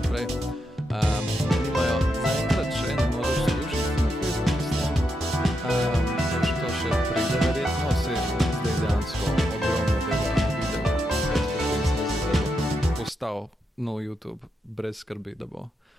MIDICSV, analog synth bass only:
0, 0, Header, 1, 2, 480
1, 0, Start_track
1, 0, Tempo, 491803
1, 1001, Time_signature, 4, 2, 24, 8
1, 12774, End_track
2, 0, Start_track
2, 0, Title_t, "Analog synth bass"
2, 0, Program_c, 0, 38
2, 41, Note_on_c, 0, 35, 102
2, 140, Note_off_c, 0, 35, 0
2, 282, Note_on_c, 0, 30, 92
2, 380, Note_off_c, 0, 30, 0
2, 402, Note_on_c, 0, 35, 83
2, 500, Note_off_c, 0, 35, 0
2, 1001, Note_on_c, 0, 33, 105
2, 1100, Note_off_c, 0, 33, 0
2, 1242, Note_on_c, 0, 33, 94
2, 1340, Note_off_c, 0, 33, 0
2, 1362, Note_on_c, 0, 33, 85
2, 1460, Note_off_c, 0, 33, 0
2, 1482, Note_on_c, 0, 40, 104
2, 1580, Note_off_c, 0, 40, 0
2, 1722, Note_on_c, 0, 40, 97
2, 1820, Note_off_c, 0, 40, 0
2, 1842, Note_on_c, 0, 40, 88
2, 1940, Note_off_c, 0, 40, 0
2, 1962, Note_on_c, 0, 33, 105
2, 2060, Note_off_c, 0, 33, 0
2, 2202, Note_on_c, 0, 33, 94
2, 2300, Note_off_c, 0, 33, 0
2, 2322, Note_on_c, 0, 33, 86
2, 2420, Note_off_c, 0, 33, 0
2, 2442, Note_on_c, 0, 33, 101
2, 2540, Note_off_c, 0, 33, 0
2, 2681, Note_on_c, 0, 33, 93
2, 2780, Note_off_c, 0, 33, 0
2, 2802, Note_on_c, 0, 33, 81
2, 2900, Note_off_c, 0, 33, 0
2, 2921, Note_on_c, 0, 38, 105
2, 3020, Note_off_c, 0, 38, 0
2, 3162, Note_on_c, 0, 38, 99
2, 3260, Note_off_c, 0, 38, 0
2, 3282, Note_on_c, 0, 26, 87
2, 3380, Note_off_c, 0, 26, 0
2, 3401, Note_on_c, 0, 38, 104
2, 3500, Note_off_c, 0, 38, 0
2, 3642, Note_on_c, 0, 38, 95
2, 3740, Note_off_c, 0, 38, 0
2, 3761, Note_on_c, 0, 38, 84
2, 3860, Note_off_c, 0, 38, 0
2, 3881, Note_on_c, 0, 38, 104
2, 3979, Note_off_c, 0, 38, 0
2, 4121, Note_on_c, 0, 33, 93
2, 4219, Note_off_c, 0, 33, 0
2, 4241, Note_on_c, 0, 33, 84
2, 4339, Note_off_c, 0, 33, 0
2, 4361, Note_on_c, 0, 38, 99
2, 4459, Note_off_c, 0, 38, 0
2, 4602, Note_on_c, 0, 38, 89
2, 4700, Note_off_c, 0, 38, 0
2, 4722, Note_on_c, 0, 38, 87
2, 4820, Note_off_c, 0, 38, 0
2, 4841, Note_on_c, 0, 40, 103
2, 4939, Note_off_c, 0, 40, 0
2, 5081, Note_on_c, 0, 40, 99
2, 5179, Note_off_c, 0, 40, 0
2, 5201, Note_on_c, 0, 40, 84
2, 5299, Note_off_c, 0, 40, 0
2, 5321, Note_on_c, 0, 35, 96
2, 5419, Note_off_c, 0, 35, 0
2, 5561, Note_on_c, 0, 35, 97
2, 5659, Note_off_c, 0, 35, 0
2, 5681, Note_on_c, 0, 35, 83
2, 5779, Note_off_c, 0, 35, 0
2, 5801, Note_on_c, 0, 40, 104
2, 5899, Note_off_c, 0, 40, 0
2, 6041, Note_on_c, 0, 40, 93
2, 6139, Note_off_c, 0, 40, 0
2, 6160, Note_on_c, 0, 40, 86
2, 6259, Note_off_c, 0, 40, 0
2, 6280, Note_on_c, 0, 40, 101
2, 6379, Note_off_c, 0, 40, 0
2, 6521, Note_on_c, 0, 40, 90
2, 6619, Note_off_c, 0, 40, 0
2, 6641, Note_on_c, 0, 40, 82
2, 6740, Note_off_c, 0, 40, 0
2, 6761, Note_on_c, 0, 40, 104
2, 6859, Note_off_c, 0, 40, 0
2, 7000, Note_on_c, 0, 40, 97
2, 7099, Note_off_c, 0, 40, 0
2, 7121, Note_on_c, 0, 28, 84
2, 7219, Note_off_c, 0, 28, 0
2, 7241, Note_on_c, 0, 40, 98
2, 7339, Note_off_c, 0, 40, 0
2, 7482, Note_on_c, 0, 40, 101
2, 7580, Note_off_c, 0, 40, 0
2, 7602, Note_on_c, 0, 40, 85
2, 7700, Note_off_c, 0, 40, 0
2, 7721, Note_on_c, 0, 40, 101
2, 7820, Note_off_c, 0, 40, 0
2, 7962, Note_on_c, 0, 35, 92
2, 8060, Note_off_c, 0, 35, 0
2, 8082, Note_on_c, 0, 35, 86
2, 8180, Note_off_c, 0, 35, 0
2, 8201, Note_on_c, 0, 40, 100
2, 8299, Note_off_c, 0, 40, 0
2, 8441, Note_on_c, 0, 40, 91
2, 8540, Note_off_c, 0, 40, 0
2, 8561, Note_on_c, 0, 40, 88
2, 8660, Note_off_c, 0, 40, 0
2, 8681, Note_on_c, 0, 33, 105
2, 8779, Note_off_c, 0, 33, 0
2, 8921, Note_on_c, 0, 33, 101
2, 9020, Note_off_c, 0, 33, 0
2, 9042, Note_on_c, 0, 33, 85
2, 9140, Note_off_c, 0, 33, 0
2, 9161, Note_on_c, 0, 40, 97
2, 9259, Note_off_c, 0, 40, 0
2, 9402, Note_on_c, 0, 40, 96
2, 9500, Note_off_c, 0, 40, 0
2, 9522, Note_on_c, 0, 40, 85
2, 9620, Note_off_c, 0, 40, 0
2, 9641, Note_on_c, 0, 33, 101
2, 9740, Note_off_c, 0, 33, 0
2, 9882, Note_on_c, 0, 33, 94
2, 9980, Note_off_c, 0, 33, 0
2, 10002, Note_on_c, 0, 33, 84
2, 10100, Note_off_c, 0, 33, 0
2, 10121, Note_on_c, 0, 33, 103
2, 10220, Note_off_c, 0, 33, 0
2, 10362, Note_on_c, 0, 33, 93
2, 10460, Note_off_c, 0, 33, 0
2, 10482, Note_on_c, 0, 33, 81
2, 10580, Note_off_c, 0, 33, 0
2, 10601, Note_on_c, 0, 38, 107
2, 10700, Note_off_c, 0, 38, 0
2, 10842, Note_on_c, 0, 38, 98
2, 10940, Note_off_c, 0, 38, 0
2, 10963, Note_on_c, 0, 26, 85
2, 11060, Note_off_c, 0, 26, 0
2, 11080, Note_on_c, 0, 38, 102
2, 11179, Note_off_c, 0, 38, 0
2, 11323, Note_on_c, 0, 38, 101
2, 11421, Note_off_c, 0, 38, 0
2, 11443, Note_on_c, 0, 38, 84
2, 11540, Note_off_c, 0, 38, 0
2, 11561, Note_on_c, 0, 38, 108
2, 11659, Note_off_c, 0, 38, 0
2, 11803, Note_on_c, 0, 33, 90
2, 11900, Note_off_c, 0, 33, 0
2, 11922, Note_on_c, 0, 33, 86
2, 12020, Note_off_c, 0, 33, 0
2, 12040, Note_on_c, 0, 38, 104
2, 12139, Note_off_c, 0, 38, 0
2, 12281, Note_on_c, 0, 38, 88
2, 12379, Note_off_c, 0, 38, 0
2, 12401, Note_on_c, 0, 38, 83
2, 12500, Note_off_c, 0, 38, 0
2, 12520, Note_on_c, 0, 40, 103
2, 12619, Note_off_c, 0, 40, 0
2, 12774, End_track
0, 0, End_of_file